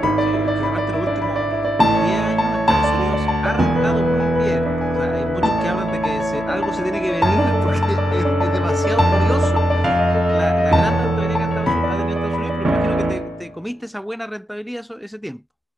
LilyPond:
<<
  \new Staff \with { instrumentName = "Grand piano" } { \time 6/8 \key a \major \tempo 4. = 67 << { b''8 r2 r8 | a''8 r4 a''8 r4 | gis''8 r2 r8 | a''8 r2 r8 |
a''8 r2 r8 | a''8 r4 f''8 r4 | a''8 r4 b''8 r4 | <a,, e, e a cis' e'>8 r2 r8 | } \\ { r16 d''16 e'16 d''16 b''16 d''16 e'16 d''16 b''16 d''16 e'16 d''16 | r16 cis''16 e'16 cis''16 a''16 cis''16 r16 d''16 fis'16 d''16 a''16 d''16 | r16 b'16 e'16 b'16 gis''16 b'16 e'16 b'16 gis''16 b'16 e'16 b'16 | r16 cis''16 e'16 cis''16 a''16 cis''16 e'16 cis''16 a''16 cis''16 e'16 cis''16 |
r16 d''16 a'16 d''16 a''16 d''16 a'16 d''16 a''16 d''16 a'16 d''16 | r16 d''16 a'16 d''16 a''16 d''16 r16 ees''16 a'16 ees''16 f''16 ees''16 | r16 cis''16 a'16 cis''16 a''16 cis''16 r16 d''16 gis'16 d''16 b''16 d''16 | r2. | } >> }
  \new Staff \with { instrumentName = "Grand piano" } { \clef bass \time 6/8 \key a \major <gis,, gis,>4.~ <gis,, gis,>16 d'16 r4 | <a,, a,>4. d,4. | <e,, e,>4.~ <e,, e,>16 d'16 r4 | <a,, a,>4.~ <a,, a,>16 d'16 r4 |
<fis,, fis,>16 d'8 r8. d'16 cis'16 d'8 d'8 | <f,, f,>16 d'8 r8. f,4. | <e,, e,>4. e,4. | r2. | }
>>